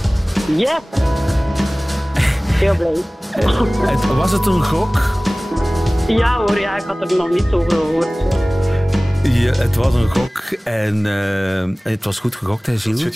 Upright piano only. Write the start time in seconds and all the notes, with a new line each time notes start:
Already playing: F#3 C#4 E4 G#4 A#4
0.93 C#3 C#4
0.98 D#4 E4
1.03 B4
3.36 G#2 G#3
3.41 A#3 F#4
3.46 A#3 B3
5.51 E3 B3
5.56 D#4 F#4
5.61 G#4
7.97 E3 B3 D#4 F#4
8.02 G#4
8.26 F#3 C#4
8.31 E4 G#4
8.36 A#4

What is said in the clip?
Yes. Heel blij. Het, was het een gok? Ja hoor, ja, ik had er nog niets over gehoord. Ja, het was een gok en eh, het was goed gegokt, hè, Het is goed